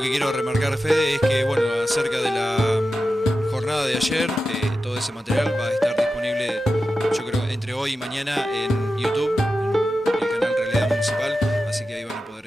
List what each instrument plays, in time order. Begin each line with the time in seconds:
Already playing: ney G4, five-string banjo G4
0.20 ney A4, five-string banjo A4
0.54 riq, darbuka dum
0.88 ney A#4, five-string banjo A#4, riq
1.22 five-string banjo C5, ney C5, riq, darbuka dum
1.57 five-string banjo A#4, ney C5, riq
1.61 ney A#4
1.90 riq, darbuka tek
2.25 five-string banjo G4, ney G4
2.58 ney A4, five-string banjo A4, riq, darbuka dum
2.92 riq, darbuka tek
3.26 riq, darbuka dum
3.60 riq, darbuka ka
3.94 riq, darbuka tek
4.03 riq
4.11 riq, darbuka ka
4.20 riq
4.28 riq, darbuka tek
4.37 riq
4.46 riq, darbuka ka
4.54 riq
4.62 riq, darbuka dum
4.96 riq, darbuka tek
5.30 ney C5, five-string banjo C5, riq, darbuka dum
5.37 five-string banjo D5
5.44 ney C5, five-string banjo C5
5.65 riq
5.82 ney D5, five-string banjo D5
5.98 five-string banjo D5, ney D5, riq, darbuka tek
6.49 five-string banjo C5, ney C5
6.66 five-string banjo A4, ney A4, riq, darbuka dum
6.74 five-string banjo A4
6.82 five-string banjo A4
6.89 five-string banjo A4
6.96 five-string banjo A4
7.00 five-string banjo A4, riq, darbuka tek
7.11 five-string banjo A4
7.18 five-string banjo A4
7.34 riq, darbuka dum
7.68 riq
8.02 riq, darbuka tek
8.36 five-string banjo G4, ney A4
8.41 ney G4
8.70 riq, darbuka dum
9.04 five-string banjo A4, ney A4, riq, darbuka tek
9.37 ney G4, five-string banjo G4, riq, darbuka dum
9.72 ney A4, five-string banjo A4
10.06 ney A#4, five-string banjo A#4, riq, darbuka tek
10.14 five-string banjo A4
10.21 ney A#4, five-string banjo A#4
10.41 ney C5, five-string banjo C5
10.74 ney D5, five-string banjo D5, riq, darbuka dum
10.82 five-string banjo D#5
10.88 ney D5, five-string banjo D5
11.08 riq, darbuka tek
11.42 riq, darbuka dum
11.76 riq, darbuka ka
12.10 riq, darbuka tek